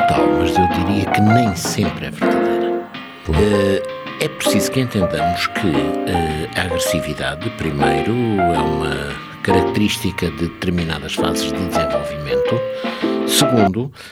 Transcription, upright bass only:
0, 0, Header, 1, 3, 480
1, 0, Start_track
1, 0, Key_signature, -2, "minor"
1, 0, Tempo, 559701
1, 129, Time_signature, 4, 2, 24, 8
1, 11727, End_track
2, 0, Start_track
2, 0, Title_t, "Upright bass"
2, 0, Program_c, 0, 32
2, 0, Note_on_c, 0, 30, 93
2, 111, Note_off_c, 0, 30, 0
2, 129, Note_on_c, 0, 29, 86
2, 591, Note_off_c, 0, 29, 0
2, 596, Note_on_c, 0, 32, 93
2, 909, Note_off_c, 0, 32, 0
2, 1083, Note_on_c, 0, 34, 92
2, 1551, Note_off_c, 0, 34, 0
2, 1565, Note_on_c, 0, 38, 88
2, 2032, Note_off_c, 0, 38, 0
2, 2049, Note_on_c, 0, 43, 74
2, 2514, Note_off_c, 0, 43, 0
2, 2523, Note_on_c, 0, 41, 84
2, 2991, Note_off_c, 0, 41, 0
2, 3008, Note_on_c, 0, 38, 74
2, 3472, Note_off_c, 0, 38, 0
2, 3477, Note_on_c, 0, 36, 80
2, 3790, Note_off_c, 0, 36, 0
2, 3965, Note_on_c, 0, 34, 82
2, 4432, Note_off_c, 0, 34, 0
2, 4436, Note_on_c, 0, 32, 86
2, 4908, Note_off_c, 0, 32, 0
2, 4916, Note_on_c, 0, 31, 74
2, 5388, Note_off_c, 0, 31, 0
2, 5396, Note_on_c, 0, 34, 78
2, 5710, Note_off_c, 0, 34, 0
2, 5877, Note_on_c, 0, 39, 76
2, 6191, Note_off_c, 0, 39, 0
2, 6361, Note_on_c, 0, 38, 89
2, 6673, Note_off_c, 0, 38, 0
2, 6845, Note_on_c, 0, 36, 83
2, 7313, Note_off_c, 0, 36, 0
2, 7319, Note_on_c, 0, 34, 80
2, 7790, Note_off_c, 0, 34, 0
2, 7794, Note_on_c, 0, 39, 77
2, 8267, Note_off_c, 0, 39, 0
2, 8277, Note_on_c, 0, 46, 85
2, 8748, Note_off_c, 0, 46, 0
2, 8761, Note_on_c, 0, 45, 79
2, 9231, Note_off_c, 0, 45, 0
2, 9237, Note_on_c, 0, 43, 76
2, 9708, Note_off_c, 0, 43, 0
2, 9713, Note_on_c, 0, 41, 75
2, 10186, Note_off_c, 0, 41, 0
2, 10197, Note_on_c, 0, 40, 78
2, 10668, Note_off_c, 0, 40, 0
2, 10677, Note_on_c, 0, 38, 77
2, 10990, Note_off_c, 0, 38, 0
2, 11155, Note_on_c, 0, 36, 77
2, 11627, Note_off_c, 0, 36, 0
2, 11635, Note_on_c, 0, 33, 84
2, 11727, Note_off_c, 0, 33, 0
2, 11727, End_track
3, 0, Start_track
3, 0, Title_t, "Muted upright bass strokes"
3, 931, Note_on_c, 9, 29, 38
3, 1017, Note_off_c, 9, 29, 0
3, 3814, Note_on_c, 9, 29, 36
3, 3899, Note_off_c, 9, 29, 0
3, 5731, Note_on_c, 9, 29, 39
3, 5817, Note_off_c, 9, 29, 0
3, 6218, Note_on_c, 9, 29, 39
3, 6304, Note_off_c, 9, 29, 0
3, 6697, Note_on_c, 9, 29, 36
3, 6783, Note_off_c, 9, 29, 0
3, 11011, Note_on_c, 9, 29, 31
3, 11097, Note_off_c, 9, 29, 0
3, 11727, End_track
0, 0, End_of_file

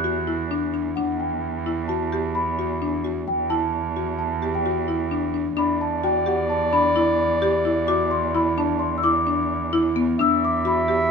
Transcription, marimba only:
0, 0, Header, 1, 2, 480
1, 0, Start_track
1, 0, Key_signature, 1, "minor"
1, 0, Tempo, 461184
1, 1007, Time_signature, 5, 2, 24, 8
1, 11562, End_track
2, 0, Start_track
2, 0, Title_t, "Marimba"
2, 0, Program_c, 0, 12
2, 44, Note_on_c, 0, 66, 74
2, 258, Note_off_c, 0, 66, 0
2, 285, Note_on_c, 0, 64, 61
2, 499, Note_off_c, 0, 64, 0
2, 531, Note_on_c, 0, 62, 75
2, 742, Note_off_c, 0, 62, 0
2, 768, Note_on_c, 0, 62, 59
2, 981, Note_off_c, 0, 62, 0
2, 1009, Note_on_c, 0, 62, 71
2, 1435, Note_off_c, 0, 62, 0
2, 1731, Note_on_c, 0, 64, 62
2, 1943, Note_off_c, 0, 64, 0
2, 1969, Note_on_c, 0, 66, 67
2, 2181, Note_off_c, 0, 66, 0
2, 2212, Note_on_c, 0, 67, 61
2, 2636, Note_off_c, 0, 67, 0
2, 2693, Note_on_c, 0, 66, 62
2, 2904, Note_off_c, 0, 66, 0
2, 2933, Note_on_c, 0, 62, 70
2, 3144, Note_off_c, 0, 62, 0
2, 3168, Note_on_c, 0, 66, 62
2, 3594, Note_off_c, 0, 66, 0
2, 3646, Note_on_c, 0, 64, 61
2, 4073, Note_off_c, 0, 64, 0
2, 4126, Note_on_c, 0, 66, 57
2, 4553, Note_off_c, 0, 66, 0
2, 4604, Note_on_c, 0, 67, 58
2, 4819, Note_off_c, 0, 67, 0
2, 4847, Note_on_c, 0, 66, 69
2, 5060, Note_off_c, 0, 66, 0
2, 5080, Note_on_c, 0, 64, 56
2, 5296, Note_off_c, 0, 64, 0
2, 5321, Note_on_c, 0, 62, 66
2, 5537, Note_off_c, 0, 62, 0
2, 5560, Note_on_c, 0, 62, 62
2, 5776, Note_off_c, 0, 62, 0
2, 5797, Note_on_c, 0, 62, 77
2, 6227, Note_off_c, 0, 62, 0
2, 6282, Note_on_c, 0, 66, 73
2, 6497, Note_off_c, 0, 66, 0
2, 6517, Note_on_c, 0, 67, 68
2, 6947, Note_off_c, 0, 67, 0
2, 7002, Note_on_c, 0, 62, 66
2, 7217, Note_off_c, 0, 62, 0
2, 7241, Note_on_c, 0, 64, 69
2, 7670, Note_off_c, 0, 64, 0
2, 7722, Note_on_c, 0, 67, 81
2, 7937, Note_off_c, 0, 67, 0
2, 7963, Note_on_c, 0, 64, 70
2, 8178, Note_off_c, 0, 64, 0
2, 8203, Note_on_c, 0, 66, 78
2, 8631, Note_off_c, 0, 66, 0
2, 8687, Note_on_c, 0, 64, 68
2, 8900, Note_off_c, 0, 64, 0
2, 8928, Note_on_c, 0, 62, 69
2, 9354, Note_off_c, 0, 62, 0
2, 9407, Note_on_c, 0, 64, 69
2, 9620, Note_off_c, 0, 64, 0
2, 9646, Note_on_c, 0, 62, 70
2, 10073, Note_off_c, 0, 62, 0
2, 10127, Note_on_c, 0, 64, 84
2, 10340, Note_off_c, 0, 64, 0
2, 10366, Note_on_c, 0, 59, 69
2, 10580, Note_off_c, 0, 59, 0
2, 10609, Note_on_c, 0, 62, 79
2, 11036, Note_off_c, 0, 62, 0
2, 11086, Note_on_c, 0, 66, 74
2, 11301, Note_off_c, 0, 66, 0
2, 11327, Note_on_c, 0, 67, 63
2, 11562, Note_off_c, 0, 67, 0
2, 11562, End_track
0, 0, End_of_file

